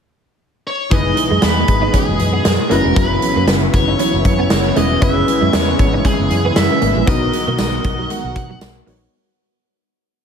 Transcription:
0.67 C#5
0.90 F#1 B2 E3 G#3 D#4 E4 G#4 B4 D#5, kick, closed hi-hat
1.17 muted clean electric guitar stroke, closed hi-hat
1.30 F#2 G#3
1.42 E2 B3 B4, snare, closed hi-hat
1.56 muted clean electric guitar stroke
1.68 G#1, kick, closed hi-hat
1.82 D#4
1.93 C#4 G#4, kick, closed hi-hat
2.08 F#1
2.19 F#2, muted clean electric guitar stroke, closed hi-hat
2.33 B3
2.44 F#2, muted clean electric guitar stroke, snare, closed hi-hat
2.70 F#1 C#3 E3 F#3 A#3 B3 C#4 E4 F#4 A#4 B4, closed hi-hat
2.84 E1 G#3
2.96 F#1 F#3 B4, kick, closed hi-hat
3.22 muted clean electric guitar stroke, closed hi-hat
3.36 F#2 A#3
3.48 F#1 B3, snare, closed hi-hat
3.62 muted clean electric guitar stroke
3.73 F#1 C#5, kick, closed hi-hat
3.88 D#4
3.99 C#4 C#5, closed hi-hat
4.14 F#1
4.25 F#2, muted clean electric guitar stroke, kick, closed hi-hat
4.39 B3
4.50 F#1, snare, closed hi-hat
4.76 E1 G#3 C#4 E4 F#4 B4 D#5, closed hi-hat
5.01 F#1 C#3 E3 G#3 C#4 E4 G#4 B4 E5, kick, closed hi-hat
5.27 muted clean electric guitar stroke, closed hi-hat
5.41 F#2 G#3
5.53 E2 B3 C#5, snare, closed hi-hat
5.68 muted clean electric guitar stroke
5.79 G#1, kick, closed hi-hat
5.93 D#4
6.05 C#4 G#4, kick, closed hi-hat
6.19 F#1
6.30 F#2, muted clean electric guitar stroke, closed hi-hat
6.45 B3
6.55 F#2 C#4 E4 G#4 B4 E5, muted clean electric guitar stroke, snare, closed hi-hat
6.81 G#1 A#3, closed hi-hat
6.96 A#1 G#3
7.06 B1 D#3 F#3 B3 D#4 F#4 A#4 D#5, kick, closed hi-hat
7.33 muted clean electric guitar stroke, closed hi-hat
7.47 B2 A#3
7.58 B1 G#3 D#5, snare, closed hi-hat, tambourine
7.73 muted clean electric guitar stroke
7.84 B1, kick, closed hi-hat
7.98 F#3
8.10 G#3 F#5, closed hi-hat
8.24 B1
8.35 B2, muted clean electric guitar stroke, kick, closed hi-hat
8.50 F#3
8.61 B1, snare, closed hi-hat, tambourine
8.86 A#1 A#3 B3 D#4 F#4 C#5, open hi-hat

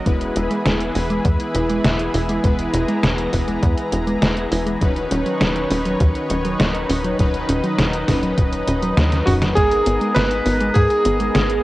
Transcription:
0.06 E1 E3 G#3 B3 E4 G#4 B4, kick, closed hi-hat
0.21 closed hi-hat
0.36 E1 E4, closed hi-hat
0.51 G#3, closed hi-hat
0.65 E1 G#3, snare, closed hi-hat
0.80 closed hi-hat
0.95 E1 G#3 B3 E4 B4, open hi-hat
1.10 G#3, closed hi-hat
1.25 E2 G#3, kick, closed hi-hat
1.40 closed hi-hat
1.55 E1 E4, closed hi-hat
1.70 G#3, closed hi-hat
1.84 E1 G#3, snare, closed hi-hat
1.99 closed hi-hat
2.14 E1 E4, open hi-hat
2.29 G#3, closed hi-hat
2.44 E1 G#3 B3 E4 B4 A#5, kick, closed hi-hat
2.59 closed hi-hat
2.73 E1 E4, closed hi-hat
2.88 G#3, closed hi-hat
3.03 E1, snare, closed hi-hat
3.18 closed hi-hat
3.33 E1 G#3 B3 E4 B4, kick, open hi-hat
3.48 G#3, closed hi-hat
3.63 E2 G#3, kick, closed hi-hat
3.78 closed hi-hat
3.92 E1 E4, closed hi-hat
4.07 G#3, closed hi-hat
4.22 E1 G#3, snare, closed hi-hat
4.37 closed hi-hat
4.52 E1 E4, open hi-hat
4.66 G#3, closed hi-hat
4.81 D#1 D#3 F#3 C#4 D#4 B4 C#5, kick, closed hi-hat
4.96 closed hi-hat
5.11 D#1 C#4, closed hi-hat
5.26 F#3, closed hi-hat
5.41 D#1 F#3, snare, closed hi-hat
5.56 closed hi-hat
5.70 D#1 F#3 C#4 D#4 B4, open hi-hat
5.85 F#3, closed hi-hat
6.00 D#2 F#3, kick, closed hi-hat
6.15 closed hi-hat
6.30 D#1 C#4, closed hi-hat
6.45 F#3, closed hi-hat
6.60 D#1 F#3, snare, closed hi-hat
6.74 closed hi-hat
6.89 D#1 C#4, open hi-hat
7.04 F#3, closed hi-hat
7.19 D#1 F#3 C#4 D#4 B4 D#5, kick, closed hi-hat
7.34 closed hi-hat
7.49 D#1 C#4, closed hi-hat
7.64 F#3, closed hi-hat
7.78 D#1 F#3, snare, closed hi-hat
7.93 closed hi-hat
8.08 D#1 F#3 C#4 D#4 B4, kick, snare, open hi-hat
8.23 F#3, closed hi-hat
8.38 D#1 F#3, kick, closed hi-hat
8.53 closed hi-hat
8.68 D#1 C#4, closed hi-hat
8.83 F#3, closed hi-hat
8.97 D#2 F#3, snare, closed hi-hat
9.12 snare, closed hi-hat
9.26 D#1 C#4 F#4, open hi-hat, mid tom
9.42 F#3, snare, closed hi-hat
9.55 G#1 G#3 B3 D#4 G#4 A#4 D#5 A#5, kick, closed hi-hat
9.72 closed hi-hat
9.86 G#1 B3, closed hi-hat
10.01 G#3, closed hi-hat
10.15 G#1 G#3 B4, snare, closed hi-hat
10.31 closed hi-hat
10.46 G#1 G#3 B3 D#4 A#4, open hi-hat
10.61 G#3, closed hi-hat
10.74 G#2 G#4, kick, closed hi-hat
10.90 closed hi-hat
11.05 G#1 B3, closed hi-hat
11.20 G#3, closed hi-hat
11.35 G#1 G#3, snare, closed hi-hat
11.50 closed hi-hat

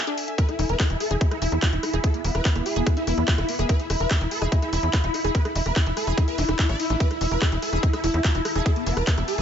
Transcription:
Already playing: A4 E5 G#5
0.07 D4, cross-stick, closed hi-hat
0.18 open hi-hat
0.28 E5, closed hi-hat
0.38 E4 B4, kick, closed hi-hat
0.49 E4, cross-stick, closed hi-hat
0.59 E1 E4, open hi-hat
0.65 B5
0.69 E1 B4, closed hi-hat
0.80 E4, kick, cross-stick, clap, closed hi-hat
0.90 E1 E4, closed hi-hat
1.00 A4, cross-stick, open hi-hat
1.11 E1 E4 G#4, closed hi-hat
1.21 E4 G#4, kick, closed hi-hat
1.31 E4 E5, cross-stick, closed hi-hat
1.42 E1 E4, open hi-hat
1.52 E2 E4, cross-stick, closed hi-hat
1.62 E4 F4, kick, clap, closed hi-hat
1.73 E1 E4, closed hi-hat
1.83 E4, cross-stick, open hi-hat
1.93 E1 E4 G#4, closed hi-hat
2.04 E4 A4, kick, cross-stick, closed hi-hat
2.14 B3, closed hi-hat
2.24 E1 B3 E4, open hi-hat
2.35 E1 B4, cross-stick, closed hi-hat
2.45 B3 E4, kick, clap, closed hi-hat
2.56 E1 B3 E4, cross-stick, closed hi-hat
2.66 G#4, open hi-hat
2.76 E1 B3 G#4, closed hi-hat
2.87 B3 G#4, kick, cross-stick, closed hi-hat
2.97 E4 E5, closed hi-hat
3.07 E1 B3 E4, cross-stick, open hi-hat
3.18 E2 B3, closed hi-hat
3.28 B3 F4, kick, clap, closed hi-hat
3.38 E1 E4, cross-stick, closed hi-hat
3.49 B3, open hi-hat
3.59 E1 B3 G#4, cross-stick, closed hi-hat
3.69 E4 B4, kick, closed hi-hat
3.80 E4, closed hi-hat
3.90 E1 E4, cross-stick, open hi-hat
4.00 E1 B4, closed hi-hat
4.11 E4, kick, cross-stick, clap, closed hi-hat
4.21 E1 E4, closed hi-hat
4.31 A4, open hi-hat
4.42 E1 E4 G#4, cross-stick, closed hi-hat
4.52 E4 G#4, kick, closed hi-hat
4.62 E4 E5, cross-stick, closed hi-hat
4.73 E1 E4, open hi-hat
4.83 E2 E4, closed hi-hat
4.93 E4 F4, kick, cross-stick, clap, closed hi-hat
5.04 E1 E4, closed hi-hat
5.14 E4, cross-stick, open hi-hat
5.24 E1 E4 G#4, closed hi-hat
5.35 E4 B4, kick, closed hi-hat
5.45 E4, cross-stick, closed hi-hat
5.55 E1 E4, open hi-hat
5.66 E1 B4, cross-stick, closed hi-hat
5.76 E4, kick, clap, closed hi-hat
5.86 E1 E4, closed hi-hat
5.97 A4, cross-stick, open hi-hat
6.07 E1 E4 G#4, closed hi-hat
6.17 E4 G#4, kick, cross-stick, closed hi-hat
6.28 B4 E5, closed hi-hat
6.38 E1 D4 E4, open hi-hat
6.49 E1 E4, cross-stick, closed hi-hat
6.59 D4 E4, kick, clap, closed hi-hat
6.69 A1 D5 E5, cross-stick, closed hi-hat
6.80 E4, open hi-hat
6.90 A1 D4 E4, closed hi-hat
7.00 E4 B4, kick, closed hi-hat
7.11 E4, cross-stick, closed hi-hat
7.21 E1 E4, open hi-hat
7.27 A5
7.31 E1 B4, closed hi-hat
7.42 E4, kick, cross-stick, clap, closed hi-hat
7.52 E1 E4, closed hi-hat
7.62 A4, cross-stick, open hi-hat
7.73 E1 E4 G#4, closed hi-hat
7.83 E4 G#4, kick, closed hi-hat
7.93 E4 E5, cross-stick, closed hi-hat
8.04 E1 E4, open hi-hat
8.14 E2 E4, cross-stick, closed hi-hat
8.24 E4 F4, kick, clap, closed hi-hat
8.35 E1 E4, closed hi-hat
8.45 E4, cross-stick, open hi-hat
8.55 E1 E4 G#4, closed hi-hat
8.66 E4 A4, kick, cross-stick, closed hi-hat
8.76 B3, closed hi-hat
8.87 E1 B3 E4, open hi-hat
8.97 E1 B4, cross-stick, closed hi-hat
9.07 B3 E4, kick, clap, closed hi-hat
9.18 E1 B3 E4, cross-stick, closed hi-hat
9.28 G#4, open hi-hat
9.38 E1 B3 G#4, closed hi-hat

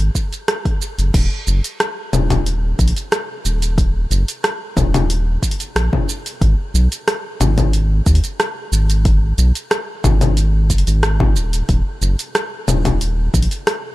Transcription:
0.15 kick, shaker
0.33 open hi-hat, shaker
0.48 cross-stick, open hi-hat, shaker
0.65 kick, open hi-hat
0.82 shaker
0.98 F#1, open hi-hat, shaker
1.14 D#1, kick, open hi-hat, crash, shaker
1.47 F#1, shaker
1.64 open hi-hat, shaker
1.80 cross-stick, open hi-hat, shaker
2.13 D#1, open hi-hat, low conga, shaker
2.30 kick, open hi-hat, low conga, shaker
2.46 open hi-hat, shaker
2.79 A#1, kick, open hi-hat, shaker
2.88 open hi-hat
2.96 open hi-hat, shaker
3.12 cross-stick, open hi-hat, shaker
3.45 D#1, shaker
3.62 open hi-hat, shaker
3.78 kick, open hi-hat, shaker
4.11 F#1, open hi-hat, shaker
4.28 open hi-hat, shaker
4.44 cross-stick, open hi-hat, shaker
4.77 D#1, kick, open hi-hat, low conga, shaker
4.94 open hi-hat, low conga, shaker
5.10 open hi-hat, shaker
5.43 kick, open hi-hat, shaker
5.51 open hi-hat
5.60 open hi-hat, shaker
5.76 A#1, cross-stick, open hi-hat, shaker
5.93 kick, low conga
6.09 shaker
6.26 open hi-hat, shaker
6.41 G#1, kick, open hi-hat, shaker
6.74 B1, shaker
6.92 open hi-hat, shaker
7.08 cross-stick, open hi-hat, shaker
7.40 G#1, open hi-hat, low conga, shaker
7.58 kick, open hi-hat, low conga, shaker
7.73 open hi-hat, shaker
8.06 D#2, kick, open hi-hat, shaker
8.15 open hi-hat
8.24 open hi-hat, shaker
8.40 cross-stick, open hi-hat, shaker
8.72 G#1, shaker
8.90 open hi-hat, shaker
9.05 kick, open hi-hat, shaker
9.38 B1, open hi-hat, shaker
9.55 open hi-hat, shaker
9.71 cross-stick, open hi-hat, shaker
10.04 G#1, kick, open hi-hat, low conga, shaker
10.21 open hi-hat, low conga, shaker
10.37 open hi-hat, shaker
10.70 F#1, kick, open hi-hat, shaker
10.78 open hi-hat
10.87 G#1, open hi-hat, shaker
11.03 cross-stick, open hi-hat, shaker
11.20 kick, low conga
11.36 D#1, shaker
11.53 open hi-hat, shaker
11.69 D#1, kick, open hi-hat, shaker
12.02 F#1, shaker
12.19 open hi-hat, shaker
12.35 cross-stick, open hi-hat, shaker
12.68 D#1, open hi-hat, low conga, shaker
12.85 kick, open hi-hat, low conga, shaker
13.01 open hi-hat, shaker
13.34 A#1, kick, open hi-hat, shaker
13.43 open hi-hat
13.51 open hi-hat, shaker
13.67 cross-stick, open hi-hat, shaker

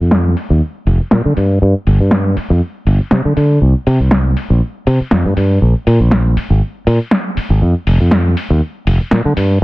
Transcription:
0.00 F2
0.11 snare
0.37 open hi-hat
0.50 D#2
0.87 F1, open hi-hat
1.00 muted fingered electric bass stroke
1.11 A#2, snare
1.25 D3
1.37 G2, open hi-hat
1.62 G2
1.87 G1, open hi-hat
2.00 G2
2.11 snare
2.37 muted fingered electric bass stroke, open hi-hat
2.50 F2
2.87 G1, open hi-hat
3.00 muted fingered electric bass stroke
3.11 C3, snare
3.25 D3
3.37 D3, open hi-hat
3.62 C2
3.87 C3, open hi-hat
4.00 C2
4.11 snare
4.37 open hi-hat
4.50 A#1
4.87 C3, open hi-hat
5.01 muted fingered electric bass stroke
5.11 F2, snare
5.25 G2
5.37 G2, open hi-hat
5.62 A#1
5.87 A#2, open hi-hat
6.00 A#1
6.11 snare
6.37 muted fingered electric bass stroke, open hi-hat
6.50 G#1
6.87 A#2, open hi-hat
7.11 snare
7.37 muted fingered electric bass stroke, open hi-hat
7.50 G#1
7.62 F2
7.87 F1, open hi-hat
8.00 F2
8.11 snare
8.37 open hi-hat
8.50 D#2
8.87 F1, open hi-hat
9.00 muted fingered electric bass stroke
9.11 A#2, snare
9.25 D3
9.37 G2, open hi-hat

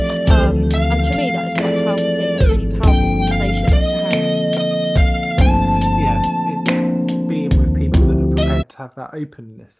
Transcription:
Already playing: E3 F3 A3 C4 A4
0.10 D5
0.27 D2 E3 F3 A3 C4 A4 C5, kick, closed hi-hat
0.71 F5, closed hi-hat
1.12 muted fingered electric bass stroke, closed hi-hat
1.55 F3 A3 C4 E4 G#4, finger snap, closed hi-hat
1.61 D5
1.65 A4
1.98 closed hi-hat
2.40 G#1, kick, closed hi-hat
2.83 G1 F3 A#3 C4 D4 A4, kick, closed hi-hat
2.88 G5
3.27 closed hi-hat
3.31 F5
3.67 kick, closed hi-hat
3.73 D#5
4.10 D3 F3 A#3 C4 A4, finger snap, closed hi-hat
4.53 closed hi-hat
4.58 D#5
4.96 F5, kick, closed hi-hat
5.38 G1 F3 A3 C4 D4 C5 A5, kick, closed hi-hat
5.45 A#3
5.81 closed hi-hat
6.24 muted fingered electric bass stroke, closed hi-hat
6.66 F3 A#3 C4 D4 C5, finger snap, closed hi-hat
7.08 closed hi-hat
7.51 D#2, kick, closed hi-hat
7.92 D2 F3 A3 C4 E4 F4, kick, closed hi-hat
8.02 G4
8.37 E5, closed hi-hat

